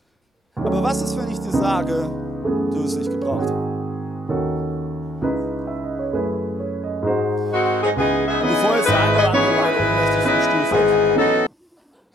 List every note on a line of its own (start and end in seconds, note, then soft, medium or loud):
0.57 1.50 D#2 soft
0.57 1.52 D#3 soft
0.61 1.53 F#3 soft
0.61 1.54 A3 soft
0.67 1.56 C#4 medium
1.53 2.45 C#2 medium
1.53 2.42 C#3 soft
1.53 2.42 E3 soft
1.53 2.45 B3 soft
1.53 2.45 D#4 medium
2.42 3.35 F#2 soft
2.42 3.36 C#3 soft
2.42 3.36 E3 soft
2.42 3.37 A3 soft
2.47 3.37 B3 soft
2.47 3.38 G#4 soft
2.92 3.20 A4 soft
3.06 3.30 B4 soft
3.22 3.45 C#5 soft
3.31 4.25 G#2 soft
3.31 4.27 D#3 soft
3.36 4.28 C4 soft
3.36 4.28 F#4 soft
3.41 4.31 G#4 soft
4.29 5.20 D#2 soft
4.29 5.20 D#3 soft
4.29 5.21 C#4 soft
4.29 5.21 F#4 soft
4.29 5.21 A4 medium
5.21 6.13 C#2 soft
5.21 6.11 C#3 soft
5.21 6.13 D#4 soft
5.21 6.13 E4 soft
5.21 6.13 B4 medium
5.67 5.96 E5 soft
5.83 6.06 D#5 soft
5.99 6.22 C#5 soft
6.13 7.04 F#2 soft
6.13 7.04 C#3 soft
6.13 7.05 A3 soft
6.13 7.05 E4 soft
6.13 7.05 G#4 soft
6.13 7.05 B4 soft
6.60 6.95 C#5 soft
6.84 7.14 D#5 soft
7.03 7.95 G#2 medium
7.03 7.96 G#3 soft
7.03 7.96 D#4 soft
7.03 7.97 F#4 soft
7.07 7.97 C5 medium
7.51 7.80 D#3 medium
7.51 7.79 G#3 medium
7.51 7.79 C4 medium
7.51 7.79 F#4 medium
7.51 7.80 D#5 soft
7.66 7.89 F#5 soft
7.82 7.89 F#3 medium
7.82 7.90 C4 medium
7.82 7.90 D#4 medium
7.82 7.89 G#4 medium
7.82 8.05 G#5 soft
7.96 8.36 C#2 medium
7.96 8.26 E3 medium
7.96 8.25 B3 medium
7.96 8.25 D#4 medium
7.96 8.26 G#4 medium
8.28 8.41 B3 medium
8.28 8.42 D#4 medium
8.28 8.41 G#4 medium
8.28 8.41 E5 medium
8.42 8.75 E3 soft
8.42 8.71 B3 medium
8.42 8.75 B3 soft
8.42 8.75 C#4 soft
8.42 8.75 D#4 soft
8.42 8.70 E4 medium
8.42 8.70 G#4 medium
8.42 8.73 D#5 medium
8.71 8.87 B3 medium
8.71 8.84 E4 medium
8.71 8.87 G#4 medium
8.71 8.87 C#5 medium
8.85 9.28 G#1 medium
8.85 9.27 G#2 medium
8.85 9.15 G#3 medium
8.85 9.15 D#4 medium
8.85 9.15 E4 medium
8.85 9.15 B4 medium
9.17 9.25 B3 medium
9.17 9.24 E4 medium
9.17 9.24 G#4 medium
9.17 9.25 D#5 medium
9.33 9.66 E3 medium
9.33 9.66 B3 soft
9.33 9.62 B3 medium
9.33 9.66 C#4 soft
9.33 9.66 D#4 medium
9.33 9.62 E4 medium
9.33 9.62 G#4 medium
9.33 9.62 C#5 medium
9.64 10.25 G#3 medium
9.64 10.25 D#4 medium
9.64 10.24 E4 medium
9.64 10.25 B4 loud
9.79 10.19 G#1 medium
10.23 10.57 E3 soft
10.23 10.68 G#3 medium
10.23 10.57 B3 soft
10.23 10.57 C#4 soft
10.23 10.57 D#4 soft
10.23 10.69 D#4 medium
10.23 10.68 E4 medium
10.23 10.68 B4 medium
10.71 11.11 G#1 medium
10.71 11.11 G#2 medium
10.71 11.18 E3 medium
10.71 11.17 B3 medium
10.71 11.16 D#4 medium
10.71 11.18 G#4 loud
11.16 11.47 E3 soft
11.16 11.46 F#3 medium
11.16 11.47 B3 soft
11.16 11.46 B3 medium
11.16 11.47 C#4 soft
11.16 11.47 D#4 medium
11.16 11.46 D#4 medium
11.16 11.46 A4 medium